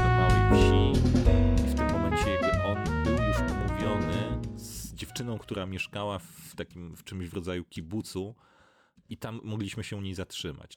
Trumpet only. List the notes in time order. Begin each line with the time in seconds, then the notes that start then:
Already playing: F#4
1.78 D#4
1.94 E4
2.11 G#4
2.24 C#5
2.42 E5
2.57 D#5
2.75 F#4
2.88 A#4
3.06 C#5
3.18 D#5
3.37 A#4
3.51 F#4
3.69 D#4
5.10 F#5
5.42 D#5